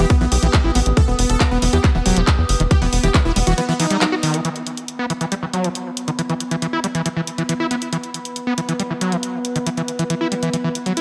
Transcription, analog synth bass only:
0.21 0.27 B1 medium
0.32 0.38 B1 loud
0.43 0.49 B1 medium
0.64 0.71 A1 medium
0.75 0.82 A1 loud
0.86 0.93 A1 medium
1.08 1.14 E1 medium
1.19 1.25 E1 loud
1.30 1.36 E1 medium
1.51 1.58 E1 medium
1.62 1.69 E1 loud
1.73 1.79 E2 loud
1.95 2.01 E1 medium
2.06 2.12 E1 loud
2.17 2.23 E1 loud
2.38 2.45 E2 medium
2.49 2.56 F#1 loud
2.60 2.66 E1 medium
2.82 2.88 E1 medium
2.93 2.99 E1 loud
3.03 3.10 E1 medium
3.25 3.32 E1 medium
3.36 3.43 E1 loud
3.47 3.53 E1 medium

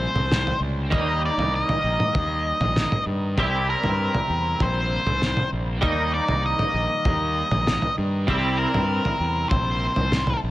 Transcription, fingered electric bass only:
0.15 0.52 C2 medium
0.60 0.93 C#2 medium
0.93 1.29 D#2 loud
1.37 1.62 C2 medium
1.84 1.96 A#1 medium
2.15 2.51 D#2 medium
2.60 2.85 A#1 medium
3.06 3.39 G2 medium
3.37 3.74 C2 medium
3.84 4.08 G2 medium
4.30 4.54 E2 medium
4.60 4.97 A#1 medium
5.06 5.43 C2 medium
5.52 5.83 A#1 medium
5.83 6.19 D#2 loud
6.29 6.53 C2 medium
6.74 6.86 A#1 medium
7.05 7.42 D#2 medium
7.51 7.76 A#1 medium
7.98 8.30 G2 medium
8.28 8.65 C2 medium
8.74 8.99 G2 medium
9.20 9.44 E2 medium
9.51 9.88 A#1 medium
9.97 10.34 C2 medium
10.43 10.50 A#1 medium

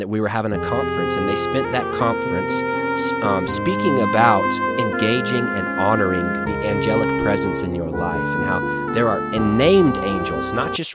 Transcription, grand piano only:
0.51 3.44 F2 soft
0.77 1.17 C3 soft
1.02 1.42 C4 soft
1.26 1.66 F4 soft
1.52 1.91 C4 soft
1.76 2.01 A#3 soft
2.00 2.40 C4 soft
2.25 2.65 C3 soft
2.49 2.89 C4 soft
2.74 2.99 C#4 soft
2.99 3.38 C4 soft
3.24 3.48 C3 soft
3.48 6.42 G#2 soft
3.71 4.11 G#3 soft
3.95 4.35 C4 soft
4.20 4.59 F4 soft
4.45 4.83 C4 soft
4.68 4.92 A#3 soft
4.91 5.31 C4 soft
5.15 5.57 G#3 soft
5.40 5.83 C4 soft
5.67 5.94 C#4 soft
5.94 6.36 C4 soft
6.20 6.46 G#3 soft
6.45 7.88 C#2 soft
6.70 7.10 C#3 soft
6.95 7.34 C#4 soft
7.19 7.58 F4 soft
7.43 7.82 C#4 soft
7.68 7.92 C4 soft
7.93 9.33 D2 soft
8.15 8.54 D3 soft
8.39 8.78 B3 soft
8.62 9.02 F4 soft
8.88 9.27 B3 soft
9.12 9.37 A3 soft
9.36 10.76 C2 soft
9.62 10.01 G2 soft
9.86 10.25 C4 soft
10.10 10.50 E4 soft
10.34 10.74 C4 soft
10.60 10.76 A#3 soft

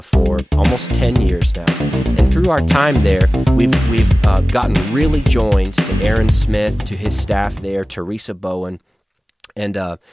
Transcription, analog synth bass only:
0.13 0.41 C2 loud
0.52 0.70 D2 medium
0.91 1.09 A#1 medium
1.16 1.34 C2 loud
1.80 1.89 D2 medium
1.93 2.02 C2 loud
2.06 2.15 A#1 medium
2.19 2.46 C2 loud
2.57 2.75 E2 medium
2.96 3.14 D2 medium
3.34 3.43 C2 loud
3.47 3.74 C3 medium
3.73 3.91 C2 medium
3.98 4.16 F#1 medium
4.24 4.51 F1 loud
4.62 4.80 G1 medium
5.01 5.19 E1 medium
5.26 5.45 F1 medium
5.90 6.00 G1 medium
6.03 6.12 G1 medium
6.16 6.30 F1 medium
6.29 6.56 G1 loud
6.67 6.86 G1 medium
7.06 7.24 C2 medium
7.44 7.59 G1 loud
7.57 7.76 G2 medium
7.83 8.01 C2 loud
8.09 8.27 F1 medium

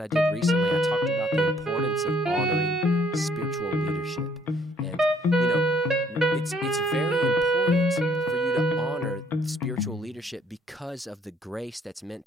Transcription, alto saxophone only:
0.16 0.28 D#5 medium
0.48 1.08 B4 medium
1.06 1.35 C#5 medium
1.38 1.50 B4 medium
1.66 2.21 G#4 medium
2.26 2.81 F#4 medium
2.85 3.13 G#4 medium
3.17 4.33 G#4 medium
4.99 5.12 D#5 loud
5.32 5.85 B4 medium
5.90 6.03 C#5 medium
6.21 6.34 B4 medium
6.52 7.13 G#4 medium
7.11 7.74 B4 loud
7.72 8.00 C#5 medium
8.01 9.16 B4 medium

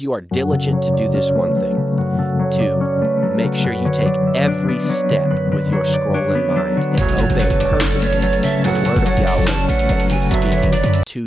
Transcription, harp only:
0.31 1.98 F#4 medium
0.52 1.56 A4 medium
0.73 0.99 C#5 medium
0.93 1.20 D5 medium
1.14 2.39 C#5 medium
1.35 3.01 B4 medium
1.56 2.18 A4 medium
1.98 3.43 F#4 medium
2.19 3.22 A4 medium
2.39 2.66 C#5 medium
2.60 2.86 D5 medium
2.80 3.85 C#5 medium
3.02 3.63 B4 medium
3.22 5.42 A4 medium
3.43 5.87 F#4 medium
3.64 5.30 B4 loud
3.85 4.11 C#5 medium
4.05 4.47 D5 medium
4.27 5.99 E5 medium
4.48 4.68 D5 medium
4.68 4.95 D5 medium
4.89 5.72 C#5 medium
5.30 5.51 B4 medium
5.52 6.35 B4 medium
5.72 5.99 C#5 medium
5.93 6.20 D5 medium
6.14 7.39 C#5 medium
6.35 8.01 B4 medium
6.57 7.19 A4 medium
6.77 6.97 F#4 medium
6.98 8.64 F#4 loud
7.19 8.22 A4 medium
7.39 7.66 C#5 medium
7.60 7.87 D5 medium
7.81 9.06 C#5 medium
8.02 9.68 B4 medium
8.23 8.85 A4 medium
8.65 10.09 F#4 medium
8.85 9.89 A4 medium
9.06 9.32 C#5 medium
9.26 9.53 D5 medium
9.47 10.51 C#5 medium
9.68 10.30 B4 medium
9.89 11.03 A4 medium
10.10 11.03 F#4 medium
10.31 11.03 B4 loud
10.52 10.78 C#5 medium
10.72 11.03 D5 medium
10.94 11.03 E5 medium

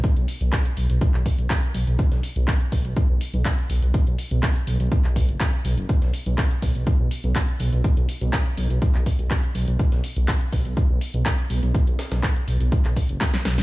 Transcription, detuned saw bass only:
0.17 0.26 B1 medium
0.41 0.50 B1 medium
0.77 0.87 B1 medium
0.90 0.99 B1 medium
1.14 1.23 B1 medium
1.39 1.48 B1 medium
1.75 1.85 B1 medium
1.87 1.97 B1 medium
2.12 2.21 B1 medium
2.36 2.45 B1 medium
2.72 2.82 B1 medium
2.85 2.94 B1 medium
3.09 3.18 B1 medium
3.34 3.43 B1 medium
3.70 3.80 B1 medium
3.82 3.92 B1 medium
4.07 4.16 B1 medium
4.31 4.40 B1 medium
4.67 4.77 B1 medium
4.80 4.89 B1 medium
5.04 5.30 B1 medium
5.29 5.38 F#1 medium
5.65 5.75 B1 loud
5.78 5.87 F#1 medium
6.02 6.11 B1 medium
6.26 6.36 B1 medium
6.62 6.72 B1 medium
6.75 6.84 B1 medium
7.00 7.09 B1 medium
7.24 7.33 B1 medium
7.60 7.70 B1 loud
7.73 7.82 B1 medium
7.97 8.06 B1 medium
8.21 8.31 B1 medium
8.57 8.68 B1 medium
8.70 8.79 B1 medium
8.95 9.04 B1 medium
9.19 9.28 B1 medium
9.55 9.65 B1 medium
9.68 9.77 B1 medium
9.92 10.01 B1 medium
10.17 10.26 B1 medium
10.53 10.63 B1 medium
10.65 10.75 B1 medium
10.90 10.99 B1 medium
11.14 11.23 B1 medium
11.50 11.60 B1 medium
11.63 11.72 B1 medium
11.87 11.96 B1 medium
12.12 12.21 B1 medium
12.48 12.58 B1 medium
12.60 12.70 B1 medium
12.85 12.94 B1 medium
13.09 13.18 F#1 medium
13.45 13.60 B1 loud
13.58 13.63 F#1 medium

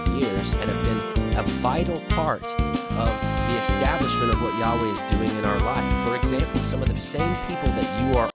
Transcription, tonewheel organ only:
0.37 0.65 F3 medium
0.37 0.65 G3 medium
0.37 0.65 A#3 medium
0.37 0.65 D4 medium
0.68 0.82 F3 medium
0.68 0.82 G3 medium
0.68 0.82 A#3 medium
0.68 0.82 D4 medium
0.83 1.12 F3 medium
0.83 1.12 G3 medium
0.83 1.12 A#3 medium
0.83 1.12 F4 medium
1.15 2.10 F3 medium
1.15 2.10 G3 medium
1.15 2.11 A#3 medium
1.15 2.11 D4 medium
2.90 3.18 F3 medium
2.90 3.18 G#3 medium
2.90 3.18 C4 medium
2.90 3.19 D#4 medium
3.21 3.35 F3 medium
3.21 3.35 G#3 medium
3.21 3.35 C4 medium
3.21 3.35 D#4 medium
3.37 3.65 F3 medium
3.37 3.65 G#3 medium
3.37 3.66 C4 medium
3.37 3.66 D#4 medium
3.69 4.32 F3 medium
3.69 4.33 G#3 medium
3.69 4.32 C4 medium
3.69 4.33 D4 medium
4.32 5.31 G3 medium
4.32 5.31 A3 medium
4.32 5.31 C4 medium
4.32 5.31 E4 medium
5.44 5.72 G3 medium
5.44 5.72 A3 medium
5.44 5.72 C4 medium
5.44 5.72 F#4 medium
5.74 5.88 G3 medium
5.74 5.89 A3 medium
5.74 5.89 C4 medium
5.74 5.89 D4 medium
5.91 6.19 G3 medium
5.91 6.19 A3 medium
5.91 6.20 C4 medium
5.91 6.20 E4 medium
6.23 6.86 G3 medium
6.23 6.85 A3 medium
6.23 6.86 C4 medium
6.23 6.87 E4 medium
6.86 7.84 C3 medium
6.86 7.84 F3 medium
6.86 7.84 A3 medium
6.86 7.85 D4 medium
7.97 8.25 F3 medium
7.97 8.26 A3 medium
7.97 8.26 C4 medium
7.97 8.26 D4 medium

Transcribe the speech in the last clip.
years and have been a vital part of the establishment of what Yahweh is doing in our life. For example, some of the same people that you are